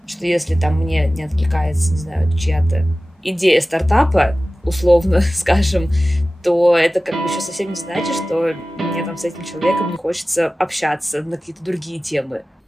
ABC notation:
X:1
M:4/4
L:1/16
Q:"Swing 16ths" 1/4=72
K:Em
V:1 name="Clean electric guitar"
z16 | z16 | z2 [G,DEB]2 z2 [G,DEB]2 z2 [G,DEB]2 z2 [G,DEB]2 |]
V:2 name="Sub bass" clef=bass
z2 E,,2 D,, z D,,2 E,, z E,, D,, E,,2 z2 | z2 D,,2 C,, z C,,2 D,, z D,, C,, D,,2 z2 | z16 |]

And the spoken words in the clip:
Что если там мне не откликается, не знаю, чья-то идея стартапа, условно скажем, то это как бы еще совсем не значит, что мне там с этим человеком не хочется общаться на какие-то другие темы.